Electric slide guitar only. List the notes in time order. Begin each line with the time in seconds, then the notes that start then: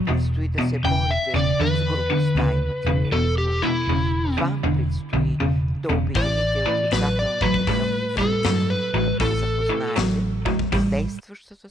0.85 G5
1.11 E5
1.36 D5
1.61 B4
3.12 A4
3.38 G4
3.62 E4
6.16 D5
6.93 B4
7.19 D5
7.42 B4
8.19 A4
8.70 B4
9.21 A4